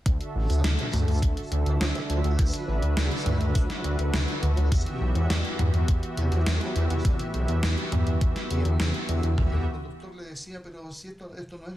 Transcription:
0.06 0.18 D2 loud
0.06 4.68 D3 medium
0.06 4.68 D4 medium
0.06 9.34 F#4 medium
0.06 2.37 A4 medium
0.06 4.68 E5 medium
0.06 kick loud
0.06 closed hi-hat medium
0.21 closed hi-hat soft
0.35 0.47 A1 medium
0.50 0.62 D2 medium
0.50 closed hi-hat soft
0.64 0.76 D2 loud
0.64 snare loud
0.64 closed hi-hat medium
0.79 closed hi-hat soft
0.93 1.05 D2 medium
0.93 closed hi-hat medium
0.93 mid tom medium
1.08 1.20 D2 medium
1.08 closed hi-hat soft
1.22 1.34 D2 medium
1.22 kick loud
1.22 closed hi-hat medium
1.37 closed hi-hat soft
1.51 1.64 D2 medium
1.51 closed hi-hat medium
1.66 1.78 D2 medium
1.66 closed hi-hat soft
1.81 1.93 D2 loud
1.81 snare loud
1.81 closed hi-hat medium
1.95 snare soft
1.95 closed hi-hat soft
2.10 2.22 D2 medium
2.10 closed hi-hat medium
2.24 2.36 D2 medium
2.24 closed hi-hat soft
2.39 2.51 D2 loud
2.39 4.70 B4 medium
2.39 kick loud
2.39 closed hi-hat loud
2.54 closed hi-hat soft
2.68 2.80 A1 medium
2.82 2.95 D2 medium
2.82 closed hi-hat soft
2.97 3.09 D2 loud
2.97 snare loud
2.97 closed hi-hat loud
3.12 closed hi-hat soft
3.26 3.38 D2 medium
3.26 closed hi-hat medium
3.26 mid tom medium
3.41 3.53 D2 medium
3.41 closed hi-hat soft
3.55 3.67 D2 medium
3.55 kick loud
3.55 closed hi-hat medium
3.70 snare soft
3.70 closed hi-hat soft
3.84 3.96 D2 medium
3.84 closed hi-hat medium
3.99 4.11 D2 medium
3.99 closed hi-hat soft
4.13 4.26 D2 loud
4.13 snare loud
4.13 closed hi-hat medium
4.28 closed hi-hat soft
4.42 4.55 D2 medium
4.42 closed hi-hat medium
4.57 4.69 D2 medium
4.57 closed hi-hat soft
4.71 4.84 E2 loud
4.71 9.34 E3 medium
4.71 9.34 B3 medium
4.71 9.34 G4 medium
4.71 9.34 E5 medium
4.71 kick loud
4.71 closed hi-hat medium
4.86 closed hi-hat soft
5.01 5.13 B1 loud
5.15 5.27 E2 medium
5.15 closed hi-hat soft
5.30 5.42 E2 medium
5.30 snare loud
5.30 closed hi-hat medium
5.45 closed hi-hat soft
5.59 5.71 E2 medium
5.59 closed hi-hat medium
5.59 mid tom medium
5.74 5.86 E2 medium
5.74 closed hi-hat soft
5.88 6.00 E2 loud
5.88 kick loud
5.88 closed hi-hat medium
6.03 closed hi-hat soft
6.17 6.30 E2 medium
6.17 closed hi-hat medium
6.32 6.44 E2 medium
6.32 closed hi-hat soft
6.46 6.59 E2 loud
6.46 snare loud
6.46 closed hi-hat medium
6.61 snare soft
6.61 closed hi-hat soft
6.76 6.88 E2 medium
6.76 closed hi-hat medium
6.90 7.02 E2 medium
6.90 closed hi-hat soft
7.05 7.17 E2 loud
7.05 kick loud
7.05 closed hi-hat medium
7.19 closed hi-hat soft
7.34 7.46 B1 medium
7.34 closed hi-hat soft
7.48 7.61 E2 medium
7.48 closed hi-hat soft
7.63 7.75 E2 loud
7.63 snare loud
7.63 closed hi-hat medium
7.78 closed hi-hat soft
7.92 8.04 E2 medium
7.92 closed hi-hat medium
7.92 mid tom medium
8.07 8.19 E2 medium
8.07 closed hi-hat soft
8.21 8.33 E2 loud
8.21 kick loud
8.21 closed hi-hat medium
8.36 snare soft
8.36 closed hi-hat soft
8.51 8.63 E2 loud
8.51 closed hi-hat medium
8.65 8.77 E2 medium
8.65 closed hi-hat soft
8.80 8.92 E2 loud
8.80 snare loud
8.80 closed hi-hat loud
8.94 closed hi-hat soft
9.09 9.21 E2 medium
9.09 closed hi-hat medium
9.23 9.35 E2 medium
9.23 closed hi-hat soft
9.37 9.65 E2 loud
9.37 9.65 E3 medium
9.37 9.65 B3 medium
9.37 9.65 F#4 medium
9.37 9.65 G4 medium
9.37 9.65 E5 medium
9.37 kick loud
9.37 floor tom loud

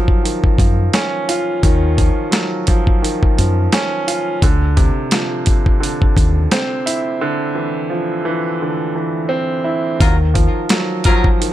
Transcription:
0.00 0.22 D#3 medium
0.00 0.59 F3 medium
0.00 2.30 F#3 medium
0.08 kick medium
0.23 1.63 D#3 medium
0.23 closed hi-hat medium
0.44 kick medium
0.58 0.88 F#2 medium
0.58 1.96 F3 medium
0.58 kick loud
0.58 closed hi-hat medium
0.93 3.72 C#4 loud
0.93 snare loud
0.93 closed hi-hat medium
1.29 4.06 F4 medium
1.29 closed hi-hat medium
1.63 2.09 D#2 loud
1.63 3.01 D#3 medium
1.63 kick loud
1.63 closed hi-hat loud
1.97 2.67 F3 medium
1.97 kick medium
1.97 closed hi-hat medium
2.31 4.41 F#3 medium
2.31 snare loud
2.31 closed hi-hat medium
2.67 3.36 F3 medium
2.67 kick medium
2.67 closed hi-hat medium
2.87 kick medium
3.02 4.42 D#3 medium
3.02 closed hi-hat medium
3.23 kick loud
3.38 3.67 F#2 medium
3.38 4.42 F3 medium
3.38 closed hi-hat medium
3.72 4.43 C#4 loud
3.72 snare loud
3.72 closed hi-hat medium
4.08 4.42 F4 medium
4.08 closed hi-hat medium
4.42 4.88 D2 loud
4.42 5.79 D3 medium
4.42 kick loud
4.42 closed hi-hat loud
4.77 7.56 C3 medium
4.77 kick medium
4.77 closed hi-hat medium
5.11 7.88 F3 medium
5.11 snare loud
5.11 closed hi-hat medium
5.46 kick medium
5.46 closed hi-hat medium
5.66 kick medium
5.80 7.20 D3 medium
5.80 closed hi-hat medium
6.02 kick medium
6.17 6.46 D#2 medium
6.17 kick loud
6.17 closed hi-hat medium
6.51 9.27 C4 loud
6.51 snare loud
6.51 closed hi-hat medium
6.86 9.63 E4 medium
6.86 closed hi-hat medium
7.21 8.61 D3 loud
7.55 8.24 E3 medium
7.90 10.00 F3 medium
8.25 8.94 E3 medium
8.62 10.01 D3 medium
8.96 10.00 E3 medium
9.29 10.00 C4 loud
9.64 10.00 E4 medium
10.00 10.46 D#2 loud
10.00 11.38 D#3 medium
10.00 10.16 F#3 medium
10.00 10.16 F4 medium
10.00 10.16 A#4 medium
10.00 kick loud
10.00 closed hi-hat loud
10.34 11.05 F3 medium
10.34 kick medium
10.34 closed hi-hat medium
10.69 11.52 F#3 medium
10.69 snare loud
10.69 closed hi-hat medium
11.04 11.52 F3 medium
11.04 11.27 F#3 loud
11.04 11.27 F4 loud
11.04 11.27 A#4 loud
11.04 kick medium
11.04 closed hi-hat medium
11.24 kick medium
11.40 11.52 D#3 medium
11.40 closed hi-hat medium

